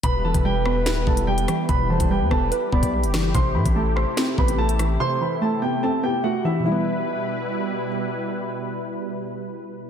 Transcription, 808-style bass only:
\new Staff \with { instrumentName = "808-style bass" } { \clef bass \time 4/4 \key e \minor \tempo 4 = 145 e,,8. e,,4~ e,,16 d,,16 e,,16 e,,4 r8 | e,,8. e,,8 e,16 e,,8 r8 d,,16 b,,8 fis,,8. | a,,8 a,16 a,,4 r8. a,,4. | r1 |
r1 | r1 | }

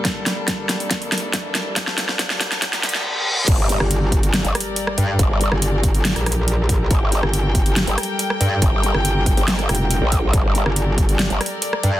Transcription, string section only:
\new Staff \with { instrumentName = "String section" } { \time 4/4 \key g \minor \tempo 4 = 140 << { a'1~ | a'1 | d''1~ | d''1 |
g''1~ | g''1 | d''1 | } \\ { <g, g bes d'>1~ | <g, g bes d'>1 | <g g' a' bes'>1~ | <g g' a' bes'>1~ |
<g g' a' bes'>1~ | <g g' a' bes'>1~ | <g g' a' bes'>1 | } >> }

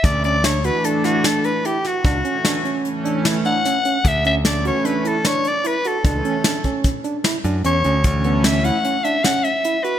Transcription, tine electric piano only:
\new Staff \with { instrumentName = "Tine electric piano" } { \time 5/4 \key d \major \tempo 4 = 150 r8 cis'8 d'8 fis'8 d'8 e'8 d'4 e'8 fis'8 | d'8 cis'8 d'8 cis'4 d'8 e'8 d'8 cis'8 cis'8 | r8 cis'8 d'8 fis'8 d'8 e'8 d'4 e'8 fis'8 | d'8 cis'8 d'8 cis'4 d'8 e'8 d'8 cis'8 cis'8 |
r8 b8 cis'8 e'8 cis'8 d'8 cis'4 e'8 fis'8 | }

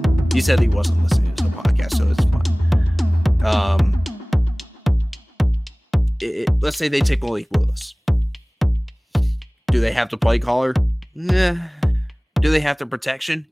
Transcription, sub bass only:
\new Staff \with { instrumentName = "Sub bass" } { \clef bass \time 4/4 \key d \dorian \tempo 4 = 112 e,8. e,4~ e,16 r8 e,16 r8. d,16 r16 | e,8. e,4~ e,16 e,8. e,16 r16 e,16 r8 | r1 | r1 |
r1 | r1 | }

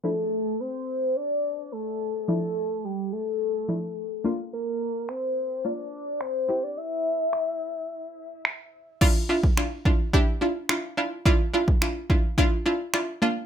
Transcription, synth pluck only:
\new Staff \with { instrumentName = "Synth pluck" } { \time 4/4 \key d \minor \tempo 4 = 107 <f d' e'>1 | <f d' e'>2~ <f d' e'>8 <f d' e'>4 <bes d' f'>8~ | <bes d' f'>2 <bes d' f'>4. <c' e' g'>8~ | <c' e' g'>2.~ <c' e' g'>8 r8 |
<d' e' f'>8 <d' e' f'>8 <d' e' f'>8 <d' e' f'>8 <d' e' g'>8 <d' e' f'>8 <d' e' f'>8 <d' e' f'>8 | <d' e' f'>8 <d' e' f'>8 <d' e' f'>8 <d' e' f'>8 <d' e' f'>8 <d' e' f'>8 <d' e' f'>8 <bes d' f'>8 | }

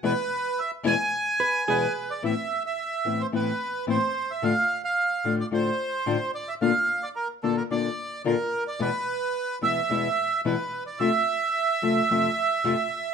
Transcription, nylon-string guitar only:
\new Staff \with { instrumentName = "Nylon-string guitar" } { \clef bass \time 4/4 \key a \minor \tempo 4 = 110 <e, b, e gis b e'>8 r4 <e, b, e gis b e'>8 r4 <e, b, e gis b e'>8 r8 | <a, e b c' e'>8 r4 <a, e b c' e'>8 <a, e b c' e'>8 r8 <a, e b c' e'>8 r8 | <a, d a d' f'>8 r4 <a, d a d' f'>8 <a, d a d' f'>8 r8 <a, d a d' f'>8 r8 | <bes, d bes d' f'>8 r4 <bes, d bes d' f'>8 <bes, d bes d' f'>8 r8 <bes, d bes d' f'>8 r8 |
<e, b, e gis b e'>8 r4 <e, b, e gis b e'>8 <e, b, e gis b e'>8 r8 <e, b, e gis b e'>8 r8 | <f, c f a c' f'>8 r4 <f, c f a c' f'>8 <f, c f a c' f'>8 r8 <f, c f a c' f'>8 r8 | }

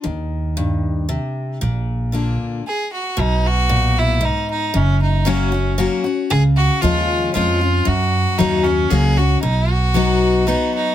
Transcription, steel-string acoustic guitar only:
\new Staff \with { instrumentName = "Steel-string acoustic guitar" } { \time 3/4 \key bes \major \tempo 4 = 115 << { r2. | r4 <d bes d' f'>4 r4 | \key b \major r2. | r4 <fis ais cis' fis'>8 <cis' fis'>8 <fis ais cis' fis'>8 <cis' fis'>8 |
r4 <eis gis cis' eis'>4 <eis gis cis' eis'>8 <cis' eis'>8 | r4 <fis ais cis' fis'>8 <cis' fis'>8 <fis ais cis' fis'>8 <cis' fis'>8 | r4 <fis b dis' fis'>4 <fis b dis' fis'>4 | } \\ { ees4 g,4 c4 | bes,2 r4 | b,4 ais,4 gis,4 | fis,2 r4 |
cis2 r4 | fis,2 r4 | b,2 r4 | } >> }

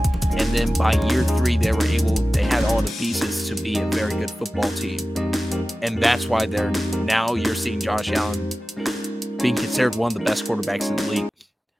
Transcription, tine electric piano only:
\new Staff \with { instrumentName = "Tine electric piano" } { \time 4/4 \key f \minor \tempo 4 = 170 r8. <aes des' ees' f' bes'>4.~ <aes des' ees' f' bes'>16 <aes des' ees' f' des''>4 <aes des' ees' f' aes'>16 r16 | r8. <aes des' ees' f' bes'>4.~ <aes des' ees' f' bes'>16 r16 <aes des' ees' f' c''>4~ <aes des' ees' f' c''>16 | r8. <f, aes c' ees' g' bes'>4.~ <f, aes c' ees' g' bes'>16 <f, aes c' ees' g' ees''>4 <f, aes c' ees' g' bes'>16 r16 | r8. <f, aes c' ees' g' bes'>4.~ <f, aes c' ees' g' bes'>16 <f, aes c' ees' g' ees''>4 <f, aes c' ees' g' bes'>16 r16 |
r8. <f, aes c' ees' g' bes'>4.~ <f, aes c' ees' g' bes'>16 <f, aes c' ees' g' ees''>4 <f, aes c' ees' g' bes'>16 r16 | r8. <f, aes c' ees' g' bes'>4.~ <f, aes c' ees' g' bes'>16 r16 <f, aes c' ees' g' c''>4~ <f, aes c' ees' g' c''>16 | r8. <aes des' ees' f' bes'>4.~ <aes des' ees' f' bes'>16 <aes des' ees' f' des''>4 <aes des' ees' f' aes'>16 r16 | r8. <aes des' ees' f' bes'>4.~ <aes des' ees' f' bes'>16 <aes des' ees' f' des''>4 <aes des' ees' f' aes'>16 r16 | }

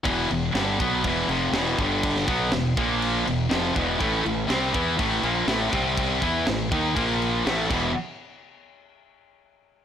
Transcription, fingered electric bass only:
\new Staff \with { instrumentName = "Fingered electric bass" } { \clef bass \time 4/4 \key e \minor \tempo 4 = 122 e,,8 e,,8 g,,8 b,,8 e,,8 f,,8 e,,8 g,,8~ | g,,8 b,,8 e,,8 ais,,4 e,,8 f,,8 e,,8 | a,,8 a,,8 c,8 e,8 a,,8 ais,,8 a,,8 c,8~ | c,8 e,8 a,,8 dis,8 ais,,4 a,,8 e,,8 |
r1 | }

